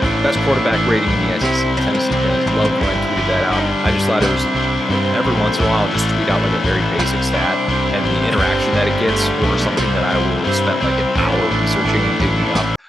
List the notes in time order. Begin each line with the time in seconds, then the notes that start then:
0.01 A1 A2 E3 A3 D4 E4 A4, kick, open hi-hat
0.35 A1 A2 E3 A3 D4 E4
0.40 A4
0.71 A1 A2 E3 A3 D4 E4 A4, open hi-hat
1.06 A#1 A2 E3 A3, muted clean electric guitar stroke, kick
1.23 A3 D4 E4 A4
1.41 C2 C3 G3 C4 E4 G4 C5, snare
1.58 C4 E4 G4 C5
1.76 C3 G3 C4 E4 G4 C5, high tom
1.94 high tom
2.11 C2 C3 G3 C4 E4 G4 C5, mid tom
2.28 C4 E4 G4 C5
2.46 A1 C3 G3 C4 E4 G4 C5, floor tom
2.64 C4 E4 G4 C5, floor tom
2.80 G1 G2 D3 G3 D4 E4 G4, kick, open hi-hat
3.15 G1 G2 D3 G3 D4 G4
3.50 G1 G2 D3 G3 D4 G4, open hi-hat
3.86 G2 D3 G3, kick
4.03 G3 D4 G4
4.20 C2 C3 G3 C4 D4 E4 G4 C5, snare
4.36 C4 E4 G4 C5
4.54 C2 C3 G3 C4 E4 G4 C5
4.89 G2 C3 G3 C4 E4 G4 C5, open hi-hat
5.07 C4 E4 G4 C5
5.24 A#1 C3 G3 A3 C4 E4 G4 C5
5.41 C4 E4 G4 C5
5.59 A1 A2 E3 A3 D4 E4 A4, kick, open hi-hat
5.93 A1 A2 E3 A3 D4 E4 A4
6.29 A1 A2 E3 A3 D4 E4 A4, open hi-hat
6.63 A1 A2 E3 A3, muted clean electric guitar stroke, kick
6.81 A3 D4 E4 A4
6.98 C2 C3 G3 C4 E4 G4 C5, snare, open hi-hat
7.16 C4 E4 G4 C5
7.33 C3 G3 C4 D4 E4 G4 C5
7.68 C2 C3 G3 C4 E4, open hi-hat
7.72 G4 C5
7.87 C4 E4 G4 C5
8.04 A1 C3 G3 C4 E4 G4 C5
8.21 C4 E4 G4 C5
8.37 G1 G2 D3 G3 C4 D4 G4, kick, open hi-hat
8.73 G1 G2 D3 G3 D4 G4
9.05 G1 A3, open hi-hat
9.09 G2 D3 G3 D4 G4
9.39 B1 G2 A3, kick
9.44 D3 G3, muted clean electric guitar stroke
9.60 G3 D4 G4
9.70 F3
9.75 C2 C3 G3, snare
9.79 C4 E4 G4 C5
9.95 C4 E4 G4 C5
10.10 C2 C3 G3 C4 E4
10.15 G4 C5
10.46 G2 C3 G3 C4 E4 G4 C5, open hi-hat
10.64 C4 E4 G4 C5
10.80 C2 C3 G3 C4 E4 G4 C5
10.98 C4 E4 G4 C5
11.15 A1 A2 E3 A3 D4 E4 A4, kick, open hi-hat
11.50 A1 A2 E3 A3 D4 E4 A4
11.84 A1 A2 E3 A3 D4 E4, open hi-hat
11.89 A4
12.20 A1 A2 E3 A3, muted clean electric guitar stroke, kick
12.38 A3 D4 E4 A4
12.55 A1 A2 E3 A3, snare, open hi-hat
12.72 A4